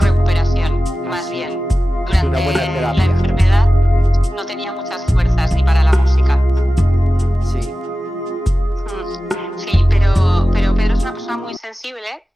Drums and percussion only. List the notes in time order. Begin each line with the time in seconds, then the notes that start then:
0.02 cabasa
0.86 cabasa
1.70 kick, cabasa
2.13 cabasa
2.55 cross-stick, cabasa
3.40 cabasa
4.24 cabasa
5.08 kick, cabasa
5.51 cabasa
5.93 cross-stick, cabasa
6.77 cabasa
7.20 cabasa
7.62 cabasa
8.46 kick, cabasa
8.89 cabasa
9.31 cross-stick, cabasa
10.16 cabasa
11.00 cabasa